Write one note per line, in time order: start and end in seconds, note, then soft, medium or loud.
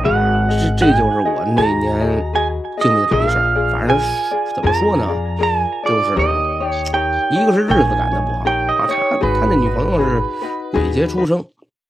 0.04 1.05 G#1 loud
0.04 0.50 F#4 medium
0.04 0.48 G#4 medium
0.04 0.49 B4 medium
0.04 0.47 D#5 medium
0.04 0.84 F#5 medium
0.49 0.81 F#4 soft
0.49 0.82 G#4 soft
0.49 0.81 D#5 soft
0.81 1.26 F#4 soft
0.81 1.25 G#4 medium
0.81 1.26 B4 soft
0.81 1.24 D#5 medium
0.81 1.61 G#5 medium
1.25 1.56 F#4 soft
1.25 1.56 G#4 soft
1.25 1.57 D#5 medium
1.56 2.58 D#2 medium
1.56 2.02 F#4 medium
1.56 2.01 G#4 medium
1.56 2.02 B4 medium
1.56 2.00 D#5 medium
1.56 2.35 A#5 loud
2.01 2.33 F#4 soft
2.01 2.34 G#4 soft
2.01 2.34 D#5 medium
2.33 2.78 F#4 medium
2.33 2.77 G#4 medium
2.33 2.78 B4 medium
2.33 2.76 D#5 medium
2.33 2.47 G#5 medium
2.78 3.11 F#4 soft
2.78 3.11 G#4 soft
2.78 3.11 D#5 soft
2.78 3.13 D#5 medium
3.11 4.11 A#1 loud
3.11 3.55 F4 medium
3.11 3.55 G#4 medium
3.11 3.55 A#4 medium
3.11 3.54 D5 medium
3.11 3.91 F5 medium
3.55 3.87 F4 soft
3.55 3.87 G#4 soft
3.55 3.88 D5 soft
3.87 4.32 F4 medium
3.87 4.31 G#4 medium
3.87 4.31 A#4 soft
3.87 4.30 D5 medium
3.87 4.67 G#5 medium
4.31 4.62 F4 soft
4.31 4.63 G#4 soft
4.31 4.63 D5 soft
4.63 5.63 F2 medium
4.63 5.08 F4 medium
4.63 5.08 G#4 medium
4.63 5.08 A#4 medium
4.63 5.07 D5 medium
4.63 5.43 A#5 loud
5.08 5.39 F4 soft
5.08 5.39 G#4 soft
5.08 5.40 D5 soft
5.39 5.84 F4 medium
5.39 5.83 G#4 medium
5.39 5.84 A#4 medium
5.39 5.82 D5 medium
5.43 5.60 A5 medium
5.60 5.87 G#5 medium
5.83 6.16 F4 soft
5.83 6.16 G#4 soft
5.83 6.16 D5 medium
5.83 6.15 D5 medium
6.16 7.16 D#2 loud
6.16 6.61 D#4 medium
6.16 6.60 G4 medium
6.16 6.61 A#4 medium
6.16 6.59 C#5 medium
6.16 6.71 D#5 medium
6.60 6.92 D#4 soft
6.60 6.93 G4 soft
6.60 6.93 C#5 soft
6.71 6.90 C#5 medium
6.93 7.37 D#4 medium
6.93 7.36 G4 medium
6.93 7.37 A#4 medium
6.93 7.35 C#5 medium
6.93 7.71 G5 medium
7.36 7.67 D#4 soft
7.36 7.67 G4 soft
7.36 7.68 C#5 medium
7.68 8.69 A#1 loud
7.68 8.13 D#4 medium
7.68 8.13 A#4 medium
7.68 8.11 C#5 medium
7.68 8.46 G#5 medium
8.12 8.44 D#4 soft
8.12 8.44 C#5 soft
8.45 8.89 D#4 medium
8.45 8.89 G4 medium
8.45 8.90 A#4 medium
8.45 8.87 C#5 medium
8.45 8.69 G5 medium
8.69 8.91 D#5 medium
8.88 9.20 D#4 soft
8.88 9.21 G4 soft
8.88 9.22 C#5 medium
8.88 9.23 C#5 medium
9.21 10.22 G#1 loud
9.21 9.66 D#4 medium
9.21 9.65 F#4 medium
9.21 9.66 G#4 medium
9.21 9.64 B4 medium
9.21 11.25 B4 medium
9.65 9.97 D#4 soft
9.65 9.98 F#4 soft
9.65 9.98 B4 soft
9.98 10.43 D#4 medium
9.98 10.42 F#4 medium
9.98 10.43 G#4 soft
9.98 10.41 B4 medium
10.42 10.73 D#4 soft
10.42 10.74 F#4 medium
10.42 10.74 B4 medium
10.74 11.25 D#2 medium
10.74 11.19 D#4 medium
10.74 11.18 F#4 medium
10.74 11.19 G#4 medium
10.74 11.16 B4 medium
11.18 11.25 D#4 soft
11.18 11.25 F#4 medium
11.18 11.25 B4 medium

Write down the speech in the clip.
这这就是我那年经历的这一事儿。反正怎么说呢，就是一个是日子赶的不好啊，他他那女朋友是鬼节出生。